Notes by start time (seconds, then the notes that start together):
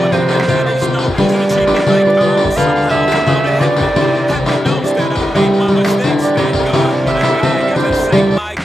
Already playing: F3 G3 C4 F4 G4 C5 D5 F5
0.12 C3 F4 G4 C5 F5, pandeiro
0.28 F4 G4 C5 F5, pandeiro
0.48 C3 G3 C4 F4, pandeiro
0.66 G4 C5 F5, pandeiro
0.80 G3 C4 F4 G4 C5 F5, pandeiro
0.97 G4 C5 F5, pandeiro
1.16 G3 D4 F4 G4 B4 D5, pandeiro
1.35 G4 B4 D5, pandeiro
1.50 F4 G4 B4 D5, pandeiro
1.67 D4 F4 G4 B4 D5, pandeiro
1.87 D3 G3, pandeiro
2.05 D4 F4 G4 B4 D5, pandeiro
2.20 D4 F4 G4 B4 D5, pandeiro
2.37 pandeiro
2.56 D3 G3 D4 F4 G4 B4 D5 F5, pandeiro
2.76 pandeiro
2.90 D3 F4 G4 B4 D5 E5, pandeiro
3.06 F4 G4 B4 D5, pandeiro
3.26 C#3 D4 F4 B4, pandeiro
3.44 G4 B4 D5, pandeiro
3.59 D4 F4 G4 B4 D5, pandeiro
3.76 G4 B4 D5, pandeiro
3.95 C3 G3 D4 E4 G4 C5 D5, pandeiro
4.13 G4 C5 D5, pandeiro
4.29 E4 G4 C5 D5, pandeiro
4.46 G3 D4 E4 G4 C5 D5, pandeiro
4.65 G3 C4, pandeiro
4.83 G3 D4 E4 G4 C5 D5, pandeiro
4.98 G3 D4 E4 G4 C5 D5, pandeiro
5.15 pandeiro
5.34 C3 G3 D4 E4 G4 C5 D5, pandeiro
5.54 pandeiro
5.68 G3 E4 G4 C5 D5, pandeiro
5.84 E4 G4 C5 D5, pandeiro
6.04 D3 G3 D4 E4, pandeiro
6.22 G4 C5 D5, pandeiro
6.37 C3 E4 G4 C5 D5, pandeiro
6.53 G4 C5 D5, pandeiro
6.73 C3 G3 D4 E4 G4 C5 D5, pandeiro
6.92 G4 C5 D5, pandeiro
7.06 E4 G4 C5 D5 E5, pandeiro
7.23 G3 D4 E4 G4 C5 D5, pandeiro
7.43 G3 C4, pandeiro
7.61 G4 C5 D5, pandeiro
7.76 G3 D4 E4 G4 C5 D5, pandeiro
7.93 pandeiro
8.12 C3 G3 D4 E4 G4 C5 D5, pandeiro
8.31 pandeiro